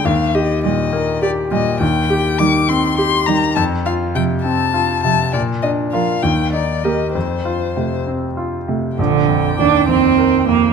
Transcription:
<<
  \new Staff \with { instrumentName = "Violin" } { \time 6/8 \key ees \major \tempo 4. = 67 f''8 ees''8 ees''4 d''8 ees''8 | \key bes \major g''4 d'''8 c'''8 c'''8 bes''8 | a''8 f''8 g''8 a''4 a''8 | d''8 ees''8 f''8 g''8 d''8 ees''8 |
c''4. r4. | g''2. | }
  \new Staff \with { instrumentName = "Cello" } { \clef bass \time 6/8 \key ees \major r4 g8 r4 g8 | \key bes \major r4 g8 r4 g8 | r4 f8 r4 f8 | r4 f8 r4 bes8 |
r4 a8 r4 a8 | d4 d'8 c'4 bes8 | }
  \new Staff \with { instrumentName = "Grand piano" } { \clef bass \time 6/8 \key ees \major ees,8 g'8 bes,8 bes8 g'8 bes,8 | \key bes \major ees,8 g'8 ees8 c'8 g'8 ees8 | f,8 f'8 c8 c'8 f'8 c8 | bes,8 d'8 <f' bes'>8 ees,8 ees'8 <g' bes'>8 |
f,8 f'8 c8 c'8 f'8 c8 | bes,,8 f,8 ees,8 f,8 bes'8 f,8 | }
>>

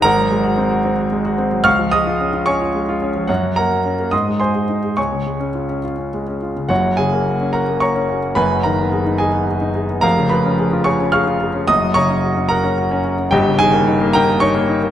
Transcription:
\new Staff \with { instrumentName = "Grand piano" } { \time 6/8 \key des \major \tempo 4. = 73 << { <bes' ges'' bes''>2. | <f'' des''' f'''>8 <ees'' ees'''>4 <des'' aes'' des'''>4. | <ges' des'' ges''>8 <bes' ges'' bes''>4 <ees'' c''' ees'''>8 <c'' aes'' c'''>4 | <des'' aes'' des'''>4. r4. |
\key fis \major <fis' cis'' fis''>8 <gis' gis''>4 <ais' fis'' ais''>8 <cis'' ais'' cis'''>4 | <b' gis'' b''>8 <ais' ais''>4 <gis' dis'' gis''>4. | <ais' eis'' ais''>8 <b' b''>4 <cis'' gis'' cis'''>8 <eis'' cis''' eis'''>4 | <dis'' dis'''>8 <cis'' ais'' cis'''>4 <ais' fis'' ais''>4. |
<g' dis'' g''>8 <gis' gis''>4 <ais' g'' ais''>8 <cis'' ais'' cis'''>4 | } \\ { aes,,16 ges16 aes16 ges'16 c'16 ges'16 c'16 ges'16 aes16 ges'16 c'16 ges16 | des,16 f16 aes16 f'16 des'16 f'16 des'16 f'16 aes16 f'16 des'16 f16 | ges,16 ges16 bes16 ges16 des'16 bes16 aes,16 aes16 ges'16 aes'16 ees'16 aes'16 | des,16 des16 aes16 des'16 f'16 des'16 f'16 des'16 aes16 des'16 f'16 des16 |
<fis,, fis,>16 fis16 cis16 ais16 fis'16 cis'16 fis'16 ais16 fis'16 cis'16 fis'16 ais16 | <fis,, fis,>16 fis16 dis16 b16 gis'16 dis'8 b16 gis'16 dis'16 gis'16 b16 | <eis,, eis,>16 cis16 eis16 cis'16 gis'16 eis'16 gis'16 cis'16 gis'16 eis'16 gis'16 cis'16 | <fis,, fis,>16 fis16 cis16 cis'16 fis'16 cis'16 fis'16 cis'16 fis'16 cis'16 fis'16 cis'16 |
<g,, g,>16 cis16 dis16 ais16 dis'16 ais16 dis'16 ais16 dis'16 ais16 dis'16 ais16 | } >> }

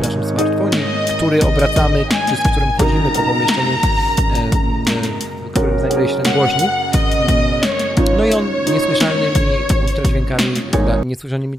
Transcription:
<<
  \new Staff \with { instrumentName = "Violin section" } { \time 4/4 \key des \major \tempo 4 = 87 r4 ees''4 ees''4 aes''4 | bes''2.~ bes''8 r8 | r4 ges''4 ees''4 des''8 des''8~ | des''2.~ des''8 r8 | }
  \new Staff \with { instrumentName = "Grand piano" } { \time 4/4 \key des \major <ees' aes' des''>8 <ees' aes' ees''>2 r4. | <ees' ges' bes'>8 <ees' ges' bes'>2 r4. | <des' ges' bes'>8 <des' ges' aes' bes'>2 r4 <ees' f' des''>8~ | <ees' f' des''>8 <ees' f' des''>2 r4 <ees' aes' des''>8 | }
  \new Staff \with { instrumentName = "Grand piano" } { \clef bass \time 4/4 \key des \major <aes,, aes,>2.~ <aes,, aes,>8 r8 | <ges,, ges,>1 | <ges,, ges,>2.~ <ges,, ges,>8 <des, des>8~ | <des, des>2.~ <des, des>8 <aes,, aes,>8 | }
  \new DrumStaff \with { instrumentName = "Drums" } \drummode { \time 4/4 hh8 hh8 <hh sn>8 hh8 <hh bd>16 hh16 <hh bd>8 <hh sn>16 <hh sn>16 <hh bd>8 | <hh bd>8 hh8 <hh sn>8 <hh bd>8 <hh bd>16 hh16 <hh bd>8 <hh sn>16 <hh sn>16 hh8 | <hh bd>8 hh8 <hh sn>8 hh8 <hh bd>16 hh16 <hh bd>8 <hh sn>16 <hh sn>16 <hh bd>8 | hh8 hh8 <hh sn>8 <hh bd>8 <hh bd>16 hh16 <hh bd>8 <hh sn>16 <hh sn>16 <hh bd>8 | }
>>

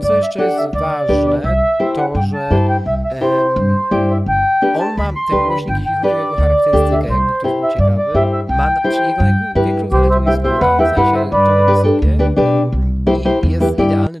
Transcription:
<<
  \new Staff \with { instrumentName = "Accordion" } { \time 4/4 \key c \lydian \tempo 4 = 170 d''8 e''8 fis''8 e''8 d''4. d''8 | e''4. fis''8 g''8 a''4 g''8 | e''8 e''8 c''2~ c''8 e''8 | g''4. a''8 b''8 c'''4 b''8 |
g''8 g''8 d''2~ d''8 e''8 | c''4 r8 e''8 d''8 d''8 e''8 e''8 | g''2. r4 | <g' c''>8 <c'' e''>8 <e'' g''>8 <c'' e''>8 <b' fis''>8 <e'' g''>8 <b' fis''>8 <c'' e''>8 |
<b' d''>4. r2 r8 | r1 | }
  \new Staff \with { instrumentName = "Nylon-string guitar" } { \time 4/4 \key c \lydian r4 <d' g' a'>8 r4. <d' g' b'>8 r8 | r4 <e' g' c''>8 r4. <e' g' c''>8 r8 | r4 <e' g' c''>8 r4. <e' g' d''>8 r8 | r4 <d' g' b'>8 r4. <d' g' b'>8 r8 |
r4 <d' g' b'>8 r4. <d' g' a'>8 r8 | r4 <e' g' c''>8 r4. <e' g' c''>8 r8 | r4 <e' g' c''>8 r4. <e' g' b'>8 r8 | r4 <e' g' c''>8 <e' g' c''>8 r8 <e' g' b'>8 <e' g' b'>8 r8 |
r4 <d' g' b'>8 <d' g' a'>8 r8 <d' g' b'>8 <d' g' b'>8 r8 | r4 <e' g' c''>8 <e' g' c''>8 r8 <e' g' b'>8 <e' g' d''>8 r8 | }
  \new Staff \with { instrumentName = "Upright bass" } { \clef bass \time 4/4 \key c \lydian g,8 r4. d,8 r8 d,4 | c,8 r4. g,8 r8 g,4 | c,8 r4. g,8 r8 g,4 | g,,8 r4. d,8 r8 d,4 |
g,,8 r4. d,8 r8 d,4 | c,8 r4. g,8 r8 g,4 | c,8 r4. g,8 r8 g,4 | c,2 e,4 g,4 |
g,2 d,4 b,4 | c,2 e,4 g,4 | }
>>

